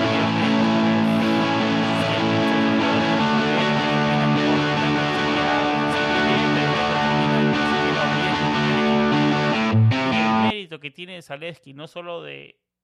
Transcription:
0.02 A2 E3 A3 C#4 E4
0.22 A3 C#4 E4
0.41 A2 E3 A3 C#4 E4
0.61 C#4 E4
0.65 A3
1.20 E3 A3 C#4 E4
1.40 A3 C#4 E4
1.60 A2 E3 A3 C#4
1.64 E4
1.81 A3 C#4 E4
2.00 A2 E3 A3 C#4 E4
2.19 C#4 E4
2.23 A3
2.79 E3 A3 C#4
2.83 E4
2.99 A3 C#4 E4
3.18 D3 A3 D4 F#4
3.37 A3 D4 F#4
3.57 D3 A3 D4 F#4
3.76 A3 D4 F#4
4.35 D3 A3 D4
4.40 F#4
4.55 A3 D4 F#4
4.75 D3 A3 D4 F#4
4.95 A3 D4 F#4
5.15 D3 A3 D4 F#4
5.35 A3 D4 F#4
5.93 D3 A3 D4
5.97 F#4
6.14 A3 D4 F#4
6.34 D3 A3 D4
6.38 F#4
6.54 A3 D4 F#4
6.74 D3 A3 D4 F#4
6.94 A3 D4 F#4
7.53 D3 A3 D4 F#4
7.73 A3 D4 F#4
7.93 D3 A3 D4
7.97 F#4
8.12 D4 F#4
8.16 A3
8.32 D3 A3 D4 F#4
8.53 A3 D4 F#4
9.12 D3 A3 D4 F#4
9.31 D4 F#4
9.36 A3
9.52 A2
9.72 A2
9.92 C3
10.12 A2

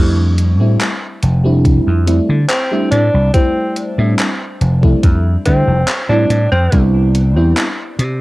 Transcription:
Already playing: F2 G3 A3 C4 D4 E4
0.38 closed hi-hat
0.60 A2 G3 A3 C4 D4 E4
0.81 clap, closed hi-hat
1.23 F1, closed hi-hat
1.44 G3 A3 C4 D4 E4
1.65 kick, closed hi-hat
1.87 F2
2.06 G3 A3 C4 D4 E4, closed hi-hat
2.29 D3
2.49 C4, clap, closed hi-hat
2.71 G3 A3 C4 D4 E4
2.91 A2 D4, closed hi-hat
3.14 C2
3.33 G3 A3 C4 D4 E4, kick, closed hi-hat
3.76 closed hi-hat
3.98 A2 G3 A3 C4 D4 E4
4.19 clap, closed hi-hat
4.61 F1, closed hi-hat
4.82 G3 A3 C4 D4 E4, kick
5.03 F2, kick, closed hi-hat
5.45 D3 G3 A3 C4 D4 E4, kick, closed hi-hat
5.67 F1
5.88 clap, closed hi-hat
6.09 A2 G3 A3 C4 D4 E4
6.30 A2, closed hi-hat
6.52 F2 C4
6.72 C2 G3 B3 C4 D4 E4, kick, closed hi-hat
7.15 closed hi-hat
7.36 E2 G3 B3 C4 D4 E4
7.57 clap, closed hi-hat
7.99 C3, closed hi-hat

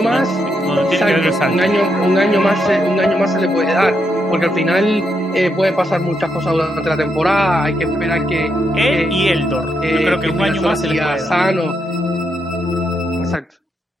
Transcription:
Already playing: D3 F#3 A3 C#4 E4 A4 D#5 C6
0.07 G#5
0.77 C#5
2.65 D#5
3.04 E5
3.82 A4
5.35 D2 D3 E5 E6
6.15 E4
6.19 A3
6.75 F4
11.52 F2 F3
11.86 C4
12.42 A4
13.23 G4

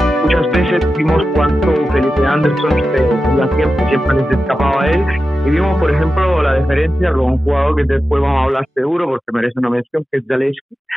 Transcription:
Already playing: B3 D4 F#4 D5
0.00 B1 D4 F#4 B4
0.27 B1 D4 F#4 B4
0.54 D2 D3 F#3 D4 F#4 A4
0.68 A3
0.81 D2 D4 F#4 A4
0.95 A3
1.08 D2 F#3 D4 F#4 A4
1.15 G4
1.22 F#3 A4
1.35 D2 F#3 D4 F#4 A4
1.49 D2 A3
1.62 D2 F#3 D4 F#4 A4
1.76 A3
1.89 D2 D4 F#4 A4 D5
2.03 A3
2.16 D2 F#3 D4 F#4 C5
2.30 F#3
2.43 D3 F#3 D4 F#4 B4 C5
2.57 A4
2.70 D2 F#3 D4 F#4 C5
2.84 A3
2.97 D2 D4 F#4 A4
3.11 A3 A4
3.24 D2 F#3 D4 F#4 A4
3.38 F#3
3.51 D2 F#3 D4 F#4 A4 C5
3.65 D2 A3
3.78 D2 F#3 D4 F#4 A4 D5
3.92 A3
4.05 D2 D4 F#4 A4
4.19 A3
4.32 D2 F#3 D4 F#4 A4
4.46 F#3
4.59 D2 F#3 D4 F#4 A4
4.73 A4
4.81 F#3 D4
4.86 D2 D3 A3 D4 F#4 A4
4.93 D4

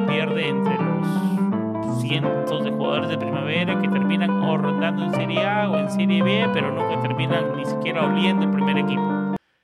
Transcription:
Already playing: G3 A#3 F4 A#4
0.07 D3 D5
0.30 A#4
0.42 G3 A#4
0.66 F3 A4
0.79 E3 G3 D4 G4
1.02 D4
1.15 F#3
1.37 G3
1.51 A2 A3 E4
1.75 E4
1.88 B2
2.10 C#3
2.22 D3 A3 C4 F4 C5
2.47 C5
2.60 A3
2.84 F4
2.96 A2 C4
3.21 F4
3.32 D#3
3.55 F3
3.68 G3 D4 F4 B4
3.92 B4
4.05 D4
4.29 B4
4.42 D3 F4
4.65 B4
4.78 D4
5.02 F4
5.13 C3 G3 D#4 G4 D5
5.36 D#5
5.50 G3
5.73 D#5
5.86 G3
6.10 G4
6.21 C3 C5
6.42 A#2 B4
6.58 A2 A3 C4 G4
6.80 A4
6.93 B2
7.17 C3
7.29 D3 A3 C4 F#4 C5
7.54 C5
7.67 A3
7.88 F#4
8.00 G3 D4 F4 A#4
8.24 A#4
8.38 D4
8.61 A#4
8.73 D3 F4
8.97 A#4
9.10 D4
9.33 F4

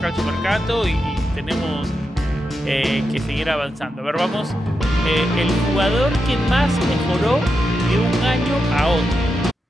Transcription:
Already playing: F3 A3 A4
0.17 F1 F3 A3 C5, snare, closed hi-hat
0.50 A1 F3 A3 A4, closed hi-hat
0.84 F1 F3 A3, kick, closed hi-hat
1.17 F1 F3 A3, kick, closed hi-hat
1.50 F2 F3 A3 C4, snare, closed hi-hat
1.83 C#2 F3 A3, closed hi-hat
2.16 D2 D3 A3 C4, kick, closed hi-hat
2.50 D3 A3, closed hi-hat
2.83 D2 D3 A3, snare, closed hi-hat
3.16 A1 D3 A3, closed hi-hat
3.35 snare
3.49 D3 A3
3.82 D3 A3
4.15 D3 A3 C4, snare
4.34 high tom
4.49 D3 A3, mid tom
4.66 floor tom
4.82 A#1 A#2 F3 A#3 D4 F4 F5, kick, crash
5.16 A#1 A#2 F3 A#3 D4, crash
5.31 F3 A#3 D4 D5
5.48 A#1 A#2 F3 A#3 D4, snare, crash
5.64 F3 A#3 D4
5.79 A#1 A#2 F3 A#3 D4 D5, crash
5.97 F3 A#3 D4
6.12 A#1 C4 C5, kick, crash
6.30 F3 A#3 D4
6.46 F2 A#2 F3 A#3 D4, kick, crash
6.64 F3 A#3 D4
6.77 D#2 A#2 F3 A#3 A#4, crash
6.81 A#3 D4, snare
7.14 A#2 F3 A#3 D4, crash
7.29 F3 A#3 D4
7.42 F4 F5
7.46 A#1 A#2 F3 A#3 D4, kick, crash
7.80 A#1 A#2 F3 A#3 D4, crash
7.88 C5 D5
7.96 F3 A#3 D4
8.12 A#1 A#2 F3 A#3 D4, snare, crash
8.30 F3 A#3 D4
8.42 A#1 A#2 F3 A#3 D4 D5, crash
8.61 F3 A#3 D4, snare
8.76 A#1 A#3 A#4, kick, crash
8.95 F3 A#3 D4, snare
9.09 F2 A#2 F3 A#3 D4 A#4, kick, crash
9.27 F3 A#3 D4
9.42 A#1 A#2 F3 A#3 D4, snare, crash

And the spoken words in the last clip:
calcio mercato y, y tenemos eh, que seguir avanzando. A ver, vamos. Eh, el jugador que más mejoró de un año a otro.